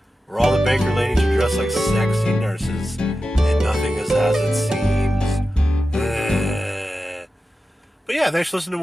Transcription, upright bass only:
0.40 G1
1.13 D2
1.87 A1
2.61 E1
3.35 D2
4.08 A1
4.82 G1
5.56 D2
6.29 G1

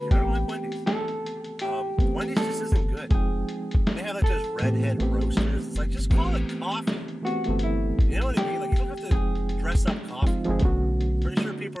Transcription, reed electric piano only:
Already playing: D3 A3 B3 C#4 F#4
0.10 E3 A3 B3 C4
0.15 G4
1.97 E3 A3 B3 C4
2.02 G4
3.10 F3 G#3 C4 D#4
3.15 G5
4.59 E3 A3 B3 C4
4.65 G4
4.97 E3 A3 B3 C4
5.03 G4
6.10 E3 A3 B3 C4
6.15 G4
7.22 E3 A3 B3
7.26 C4 G4
7.45 E3 A3 B3 C4
7.50 A4
9.09 F3 G#3 C4
9.14 D#4 G5
10.22 F3 G#3 C4 D#4
10.27 F4
10.45 F3 G#3 C4
10.49 D#4 G#4
10.60 D3 A3 B3 C#4
10.65 F#4

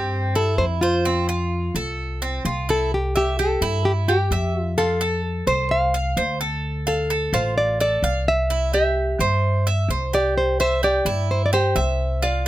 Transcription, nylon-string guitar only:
Already playing: G4
0.36 A4
0.58 C5
0.81 F4
2.70 A4
2.94 G4
3.17 G4
3.40 A4
3.85 G4
4.08 G4
4.62 F4
4.78 A4
5.47 C5
5.71 F5
6.88 A4
7.34 C5
7.58 D5
7.81 D5
8.28 E5
8.74 E5
10.15 D5
10.38 C5
10.61 C5
10.84 D5
11.31 C5
11.46 D5
11.54 C5
12.24 D5

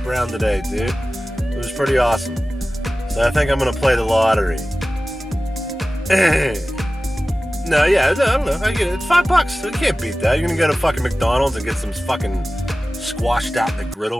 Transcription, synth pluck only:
0.04 B4
0.28 D4
0.40 G3
0.64 B3
0.78 B3
1.02 B3
1.14 G3
1.38 B3
1.52 B4
1.76 D4
1.87 G3
2.12 B3
2.25 B3
2.50 B3
2.61 G3
2.86 B3
2.99 B4
3.24 D4
3.35 C4
3.48 C5
3.73 D#4
3.84 G3
4.08 C4
4.22 C4
4.46 C4
4.58 G3
4.82 C4
4.96 C5
5.20 D#4
5.31 G3
5.56 C4
5.69 C4
5.94 C4
6.05 G3
6.30 C4
6.43 C5
6.68 D#4
6.79 G3
7.04 C4
7.17 C4
7.42 B3
7.53 G3
7.77 B3
7.91 B4
8.16 D4
8.27 G3
8.51 B3
8.65 B3
8.89 B3
9.01 G3
9.25 B3
9.38 B4
9.63 D4
9.74 G3
9.99 B3
10.12 B3
10.37 B3
10.48 G4
10.73 F4
10.86 F4
11.11 B4
11.22 C4
11.35 C5
11.60 D#4
11.71 G3
11.95 C4
12.09 C4
12.34 C4
12.45 G3
12.69 C4
12.83 C5
13.08 D#4
13.19 G3
13.43 C4
13.57 C4
13.81 C4

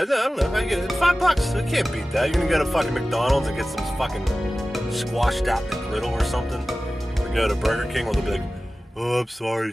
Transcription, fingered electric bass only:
0.41 F#1
0.90 G#1
1.37 A#1
1.86 D2
2.34 F#1
2.82 A#1
3.30 D#2
3.79 F#1
4.10 G1
4.27 G#1
4.75 A#1
5.23 F#1
5.72 B1
6.03 C2
6.20 C#2
6.69 B1
7.17 B1
7.65 D#2
8.14 F#1

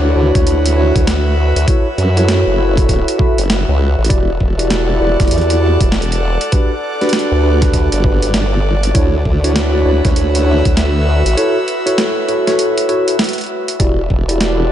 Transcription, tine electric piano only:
Already playing: D4 E4 F#4 C#5
0.15 D4 E4 F#4 C#5
0.34 D4 E4 F#4 C#5
0.76 D4 E4 F#4 C#5
1.68 E4 F#4 A4 C#5
2.17 E4 F#4 A4 C#5
2.58 E4 F#4 A4 C#5
2.77 E4 F#4 A4 C#5
3.18 E4 F#4 A4 E5
4.09 E4 F#4 G4 D5
4.58 E4 F#4 G4 D5
5.00 E4 F#4 G4 D5
5.19 E4 F#4 G4 D5
5.61 E4 F#4 G4 D5
6.52 D4 F#4 G4 B4
7.01 D4 F#4 G4 B4
7.43 D4 F#4 G4 B4
7.62 D4 F#4 G4 B4
8.03 D4 F#4 G4 B4
8.94 D4 E4 F#4 C#5
9.44 D4 E4 F#4 C#5
9.85 D4 E4 F#4 C#5
10.05 D4 E4 F#4 C#5
10.46 D4 E4 F#4 C#5
11.37 E4 F#4 A4 C#5
11.86 E4 F#4 A4 C#5
12.28 E4 F#4 A4 C#5
12.47 E4 F#4 A4 C#5
12.89 E4 F#4 A4 C#5
13.79 E4 F#4 G4 D5
14.29 E4 F#4 G4 D5

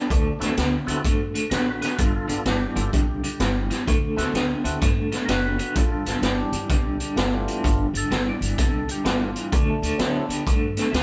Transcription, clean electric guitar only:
0.10 D3 A3
0.41 D3 A3
0.57 D3 B3
0.88 D3 B3
1.05 D3 A3
1.34 D3 A3
1.51 D3 B3
1.81 D3 B3
1.98 G2 D3
2.28 G2 D3
2.45 G2 E3
2.76 G2 E3
2.93 G2 D3
3.23 G2 D3
3.40 G2 E3
3.70 G2 E3
3.87 D3 A3
4.18 D3 A3
4.35 D3 B3
4.64 D3 B3
4.81 D3 A3
5.12 D3 A3
5.28 D3 B3
5.59 D3 B3
5.76 G2 D3
6.07 G2 D3
6.23 G2 E3
6.53 G2 E3
6.70 G2 D3
7.01 G2 D3
7.17 G2 E3
7.48 G2 E3
7.64 G2 D3
7.94 G2 D3
8.11 G2 E3
8.42 G2 E3
8.58 G2 D3
8.88 G2 D3
9.05 G2 E3
9.36 G2 E3
9.52 D3 A3
9.83 D3 A3
9.99 D3 B3
10.29 D3 B3
10.47 D3 A3
10.77 D3 A3
10.93 D3 B3

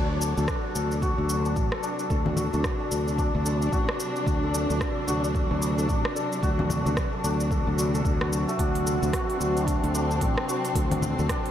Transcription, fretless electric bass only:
Already playing: D2
0.37 D2
0.75 D2
1.18 D2
1.56 A1
2.10 D2
2.54 D2
2.91 D2
3.35 D2
3.72 A1
4.26 D2
4.70 D2
5.08 D2
5.51 D2
5.89 A1
6.43 D2
6.86 D2
7.24 D2
7.67 D2
8.05 D2
8.59 D2
9.02 D2
9.40 D2
9.84 D2
10.21 A1
10.75 D2
11.19 D2

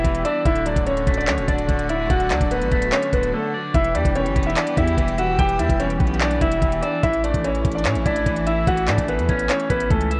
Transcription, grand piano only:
Already playing: E4 E5
0.25 D4 D5
0.45 E4 E5
0.66 D4 D5
0.87 C#4 C#5
1.17 D4 D5
1.28 C#4 C#5
1.48 D4 D5
1.89 E4 E5
2.10 F#4 F#5
2.30 D4 D5
2.51 B3 B4
2.92 C#4 C#5
3.13 B3 B4
3.33 A3 A4
3.74 E4 E5
3.95 D4 D5
4.15 C#4 C#5
4.46 E4 E5
4.57 D4 D5
4.77 E4 E5
5.18 F#4 F#5
5.39 G4 G5
5.59 E4 E5
5.80 C#4 C#5
6.21 D4 D5
6.41 E4 E5
6.82 D4 D5
7.03 E4 E5
7.24 D4 D5
7.44 C#4 C#5
7.75 D4 D5
7.85 C#4 C#5
8.06 D4 D5
8.47 E4 E5
8.67 F#4 F#5
8.88 D4 D5
9.09 B3 B4
9.50 C#4 C#5
9.70 B3 B4
9.91 A3 A4

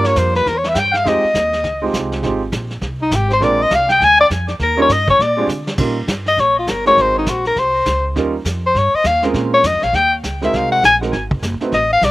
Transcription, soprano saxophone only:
0.06 C#5
0.18 C5
0.36 B4
0.49 A#4
0.58 C#5
0.69 E5
0.79 G5
0.97 F5
1.08 D#5
3.02 D#4
3.15 G4
3.33 C5
3.44 D5
3.63 D#5
3.75 F5
3.92 G5
4.04 G#5
4.21 D5
4.63 A#4
4.82 C#5
4.93 D#5
5.10 C#5
5.22 D5
6.28 D#5
6.40 C#5
6.59 F4
6.70 A#4
6.87 C#5
7.01 C5
7.19 D#4
7.29 F#4
7.47 A#4
7.59 C5
8.66 C5
8.78 C#5
8.95 D#5
9.06 F5
9.54 C#5
9.67 D#5
9.83 F5
9.95 G5
10.44 E5
10.56 F5
10.72 F#5
10.85 G#5
11.74 D#5
11.93 F5
12.04 D5

